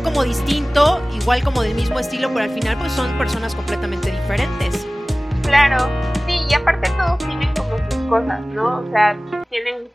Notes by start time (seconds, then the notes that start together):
Already playing: A#1 A#2 D#3 C#4 F#4
0.14 D#3, closed hi-hat, shaker
0.38 snare
0.50 snare, closed hi-hat, shaker
0.86 A#4, kick, closed hi-hat, shaker
1.21 C2 F#3 C4 G#4, closed hi-hat, shaker
1.43 kick
1.55 C2 D#3, kick, closed hi-hat, shaker
1.78 kick, shaker
1.91 D#5
2.26 C4
2.62 C#2 C#3 G#3 C4 F4 C5, kick, closed hi-hat, shaker
2.97 F3, closed hi-hat, shaker
3.32 snare, closed hi-hat, shaker
3.68 F4, closed hi-hat, shaker
4.03 A#1 D#3 F3 A#3 D#4 G#4 A#4, kick, closed hi-hat, shaker
4.38 F3 C#4 A#4 C#5, kick, closed hi-hat, shaker
4.60 G#1, kick, shaker
4.73 G#4, snare, closed hi-hat, shaker
5.08 D#4, kick, closed hi-hat, shaker
5.31 B1, kick
5.44 A#1 A#2 A#3 F#4 D#5, kick, closed hi-hat
5.79 D#3, closed hi-hat
6.03 snare
6.15 snare, closed hi-hat
6.50 A#4, kick, closed hi-hat
6.85 C2 G#3 F#4 C5, closed hi-hat
7.07 kick
7.20 C2 D#3 C4 D#4 G#4, closed hi-hat
7.43 kick
7.56 G#1 D#5, snare, closed hi-hat
7.78 kick
7.91 D2 C4, closed hi-hat
8.27 C#3
8.62 F3
9.32 F4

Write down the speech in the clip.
como distinto, igual como del mismo estilo, pero al final pues son personas completamente diferentes. Claro, sí, y aparte todos tienen como sus cosas, ¿no? O sea, tienen